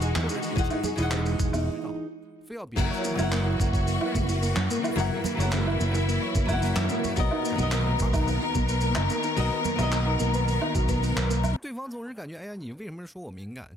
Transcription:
Already playing: fingered electric bass E1, nylon-string guitar E3 D#4 G#4 F#5, string section G#3 D#4 F#4
0.02 synth pluck G#4, shaker
0.15 fingered electric bass E2, synth pluck E4, clap, open hi-hat, low conga, shaker
0.29 synth pluck G#3, shaker
0.42 synth pluck G#3, open hi-hat, shaker
0.56 fingered electric bass E1, nylon-string guitar E3 D#4 G#4 F#5, synth pluck G#3, kick, shaker
0.70 synth pluck D#4, open hi-hat, low woodblock, shaker
0.83 synth pluck G#4, low conga, shaker
0.96 fingered electric bass E1, nylon-string guitar E3 D#4, synth pluck E4, open hi-hat, shaker
1.00 nylon-string guitar G#4 F#5
1.11 synth pluck G#3, clap, shaker
1.25 synth pluck G#3, open hi-hat, shaker
1.39 fingered electric bass E1, synth pluck G#3, kick, shaker
1.53 synth pluck D#4, open hi-hat, high conga, low woodblock, shaker
2.76 fingered electric bass F#1, string section E3 A#3 F#4, nylon-string guitar F#3 E4 A#4 F#5, synth pluck A#3, kick, open hi-hat, crash, shaker
2.91 synth pluck C#5
3.05 synth pluck A#3, shaker
3.15 fingered electric bass F#1, nylon-string guitar F#3 E4, synth pluck E4, open hi-hat, high conga, low woodblock, shaker
3.20 nylon-string guitar A#4 F#5
3.32 synth pluck A#3, clap, open hi-hat, shaker
3.46 synth pluck E4
3.60 fingered electric bass F#1, synth pluck A#3, kick, shaker
3.73 synth pluck C#5, kick, open hi-hat, shaker
3.87 synth pluck A#3, open hi-hat, shaker
4.01 synth pluck E4, open hi-hat, low woodblock
4.15 fingered electric bass F#1, synth pluck A#3, kick, high conga, shaker
4.29 synth pluck E4, open hi-hat, shaker
4.43 synth pluck A#3, open hi-hat, shaker
4.56 fingered electric bass F#2, synth pluck C#5, clap, low conga
4.70 synth pluck A#3, shaker
4.84 synth pluck E4, open hi-hat, low woodblock, shaker
4.96 fingered electric bass F#1, nylon-string guitar F#3 E4 A#4 F#5, synth pluck A#3, string section E4, open hi-hat, shaker
5.11 synth pluck E4
5.24 synth pluck A#3, low conga, shaker
5.35 fingered electric bass F#1, nylon-string guitar F#3 E4
5.39 nylon-string guitar A#4 F#5, synth pluck C#5, open hi-hat, high conga, shaker
5.52 synth pluck A#3, clap, open hi-hat, shaker
5.66 synth pluck E4, low woodblock
5.80 fingered electric bass F#1, synth pluck A#3, shaker
5.94 synth pluck E4, open hi-hat, shaker
6.08 synth pluck A#3, open hi-hat, shaker
6.21 synth pluck C#5, open hi-hat
6.35 fingered electric bass F#1, synth pluck A#3, kick, high conga, shaker
6.45 nylon-string guitar F#3 E4, kick, open hi-hat, low woodblock, shaker
6.49 synth pluck E4, nylon-string guitar A#4 F#5
6.62 synth pluck A#3, open hi-hat, shaker
6.76 fingered electric bass F#2, synth pluck E4, clap
6.89 synth pluck A#3, shaker
7.03 synth pluck C#5, open hi-hat, low conga, shaker
7.16 fingered electric bass B1, string section D#3 B3 A#4, synth pluck A#3, nylon-string guitar B3 F#4 A#4 D#5, kick, open hi-hat, shaker
7.31 synth pluck D#4, low woodblock
7.45 synth pluck A#3, shaker
7.56 fingered electric bass B1, nylon-string guitar B3 F#4, synth pluck D#4, open hi-hat, high conga, shaker
7.60 nylon-string guitar A#4 D#5
7.72 synth pluck A#3, clap, open hi-hat, shaker
7.86 synth pluck B4
7.99 synth pluck A#3, kick, shaker
8.13 synth pluck D#4, kick, open hi-hat, low woodblock, shaker
8.27 synth pluck A#3, open hi-hat, shaker
8.41 synth pluck D#4, open hi-hat
8.55 fingered electric bass B1, synth pluck A#3, kick, high conga, shaker
8.68 synth pluck B4, open hi-hat, shaker
8.81 synth pluck A#3, open hi-hat, shaker
8.95 fingered electric bass F#1, synth pluck D#4, clap, low conga, low woodblock
9.10 synth pluck A#3, shaker
9.23 synth pluck D#4, open hi-hat, shaker
9.36 fingered electric bass B1, synth pluck A#3, nylon-string guitar B3 F#4 A#4 D#5, string section B3, open hi-hat, shaker
9.51 synth pluck B4
9.65 synth pluck A#3, low conga, shaker
9.76 fingered electric bass B1, nylon-string guitar B3 F#4, synth pluck D#4, open hi-hat, high conga, low woodblock, shaker
9.80 nylon-string guitar A#4 D#5
9.92 synth pluck A#3, clap, open hi-hat, shaker
10.06 synth pluck D#4
10.20 fingered electric bass B1, synth pluck A#3, shaker
10.34 synth pluck B4, open hi-hat, shaker
10.47 synth pluck A#3, open hi-hat, shaker
10.61 synth pluck D#4, open hi-hat, low woodblock
10.75 fingered electric bass B1, synth pluck F#4, kick, high conga, shaker
10.88 synth pluck B3, kick, open hi-hat, high conga, shaker
11.02 synth pluck B3, open hi-hat, shaker
11.16 fingered electric bass B1, synth pluck A#4, clap
11.29 synth pluck A#3, shaker
11.44 synth pluck A#3, open hi-hat, low conga, low woodblock, shaker

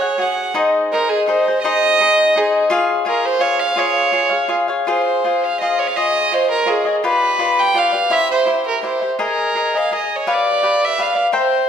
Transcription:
Already playing: violin C#5
0.01 cavaquinho G#4 C#5 F#5
0.18 cavaquinho F#4 G#4 C#5 F#5, violin F#5
0.54 cavaquinho D#4 G#4 C5 D#5
0.93 cavaquinho D#4 G#4 C5 D#5, violin A#4
1.09 violin G#4
1.27 cavaquinho D#4 G#4 C5 D#5, violin C5
1.47 cavaquinho G#4 C5 D#5
1.63 cavaquinho D#4 G#4 C5 D#5, violin D#5
2.00 cavaquinho D#4 G#4 C5 D#5
2.36 cavaquinho D#4 G#4 C5 D#5, violin G#4
2.70 cavaquinho F4 G#4 C#5 F5
3.05 cavaquinho F4 G#4 C#5 F5, violin A#4
3.26 violin C5
3.39 cavaquinho F4 G#4 C#5 F5, violin C#5
3.60 violin F5
3.76 cavaquinho F4 G#4 C#5 F5, violin C#5
4.12 cavaquinho F4 G#4 C#5 F5
4.30 cavaquinho G#4 C#5 F5
4.48 cavaquinho F4 G#4 C#5 F5
4.68 cavaquinho G#4 C#5 F5
4.87 cavaquinho F4 G#4 C5 F5, violin C5
5.24 cavaquinho F4 G#4 C5 F5
5.44 violin F5
5.61 cavaquinho F4 G#4 C5 F5, violin D#5
5.79 violin C#5
5.88 violin F5
5.97 cavaquinho F4 G#4 C#5 D#5, violin D#5
6.32 cavaquinho F4 G#4 C#5 D#5, violin C5
6.51 violin A#4
6.66 cavaquinho F4 G#4 C#5 D#5, violin G#4
6.85 cavaquinho G#4 C#5 D#5
7.04 cavaquinho F4 G4 B4 D5, violin B4
7.39 cavaquinho F4 G4 B4 D5
7.60 violin G5
7.74 cavaquinho F4 G4 B4 D5
7.78 violin F5
7.92 cavaquinho G4 B4 D5
8.10 cavaquinho E4 G4 C5 E5, violin E5
8.31 violin C5
8.46 cavaquinho E4 G4 C5 E5
8.68 violin A#4
8.83 cavaquinho E4 G4 C5 E5, violin C5
9.01 cavaquinho G4 C5 E5
9.19 cavaquinho G#4 A#4 D#5 G#5
9.23 violin A#4
9.55 cavaquinho G#4 A#4 D#5 G#5
9.74 cavaquinho A#4 D#5 G#5, violin F5
9.91 cavaquinho G#4 A#4 D#5 G#5
9.96 violin D#5
10.16 violin C#5
10.27 cavaquinho G4 B4 D5 F5
10.33 violin D5
10.63 cavaquinho G4 B4 D5 F5
10.85 violin E5
10.98 cavaquinho G4 B4 D5 F5
11.02 violin F5
11.15 cavaquinho B4 D5 F5
11.32 cavaquinho A#4 C5 E5 G5
11.37 violin C5

